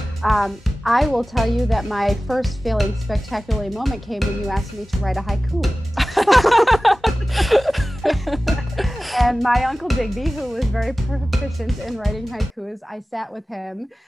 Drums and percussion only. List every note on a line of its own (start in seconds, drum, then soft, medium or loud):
0.16 closed hi-hat medium
0.30 kick medium
0.30 open hi-hat medium
0.66 kick loud
0.66 closed hi-hat medium
0.88 closed hi-hat soft
1.01 kick medium
1.01 cross-stick medium
1.01 closed hi-hat medium
1.23 closed hi-hat soft
1.37 kick loud
1.37 cross-stick loud
1.37 closed hi-hat loud
1.59 closed hi-hat medium
1.72 kick medium
1.72 open hi-hat medium
2.09 kick loud
2.09 closed hi-hat medium
2.30 closed hi-hat soft
2.44 kick medium
2.44 closed hi-hat medium
2.65 closed hi-hat soft
2.80 kick loud
2.80 cross-stick loud
2.80 closed hi-hat medium
3.01 closed hi-hat medium
3.15 kick medium
3.15 open hi-hat medium
3.37 closed hi-hat soft
3.51 kick loud
3.51 closed hi-hat medium
3.72 closed hi-hat soft
3.86 kick medium
3.86 cross-stick medium
3.86 closed hi-hat medium
4.22 kick loud
4.22 cross-stick loud
4.22 closed hi-hat loud
4.44 closed hi-hat soft
4.56 kick medium
4.56 open hi-hat medium
4.93 kick medium
4.93 closed hi-hat medium
5.14 closed hi-hat soft
5.29 kick medium
5.29 closed hi-hat medium
5.49 closed hi-hat soft
5.63 kick loud
5.63 cross-stick loud
5.63 closed hi-hat medium
5.85 closed hi-hat medium
6.00 kick medium
6.00 open hi-hat medium
6.35 kick loud
6.35 closed hi-hat medium
6.57 closed hi-hat soft
6.71 kick medium
6.71 closed hi-hat medium
6.92 closed hi-hat soft
7.06 kick loud
7.06 cross-stick loud
7.06 closed hi-hat loud
7.28 closed hi-hat medium
7.41 kick medium
7.41 open hi-hat medium
7.78 kick medium
7.78 closed hi-hat medium
7.98 closed hi-hat soft
8.13 kick medium
8.13 open hi-hat soft
8.48 kick loud
8.48 cross-stick loud
8.48 closed hi-hat medium
8.70 closed hi-hat medium
8.84 kick medium
8.84 open hi-hat medium
9.06 closed hi-hat soft
9.19 kick loud
9.19 closed hi-hat medium
9.41 closed hi-hat soft
9.55 kick medium
9.55 cross-stick medium
9.55 open hi-hat medium
9.76 closed hi-hat soft
9.90 kick loud
9.90 cross-stick loud
9.90 closed hi-hat loud
10.12 closed hi-hat soft
10.25 kick medium
10.25 open hi-hat medium
10.62 kick medium
10.62 closed hi-hat medium
10.82 closed hi-hat soft
10.98 kick medium
10.98 closed hi-hat medium
11.33 kick loud
11.33 cross-stick loud
11.33 closed hi-hat medium
11.54 closed hi-hat medium
11.69 kick medium
11.69 open hi-hat medium
11.91 closed hi-hat soft
12.05 kick loud
12.05 closed hi-hat medium
12.27 closed hi-hat soft
12.40 kick medium
12.40 cross-stick medium
12.40 closed hi-hat medium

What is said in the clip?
Um, I will tell you that my first feeling spectacularly moment came when you asked me to write a haiku. and my uncle Digby, who was very proficient in writing haikus, I sat with him